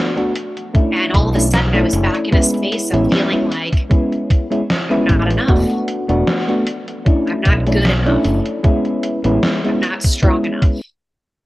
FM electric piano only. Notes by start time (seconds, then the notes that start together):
Already playing: A3 B3 D4 F#4
0.16 A3 B3 D4 F#4
0.74 A3 C#4 D4 E4
1.35 A3 C#4 D4 E4
1.74 A3 C#4 D4 E4
2.31 G#3 B3 C#4 E4
2.92 G#3 B3 C#4 E4
3.32 G#3 B3 C#4 E4
3.89 G#3 B3 C#4 E4
4.50 G#3 B3 C#4 E4
4.90 G#3 B3 C#4 E4
5.48 A3 B3 D4 F#4
6.08 A3 B3 D4 F#4
6.48 A3 B3 D4 F#4
7.05 A3 C#4 D4 E4
7.66 A3 C#4 D4 E4
8.06 A3 C#4 D4 E4
8.63 G#3 B3 C#4 E4
9.24 G#3 B3 C#4 E4
9.64 G#3 B3 C#4 E4
10.22 G#3 B3 C#4 E4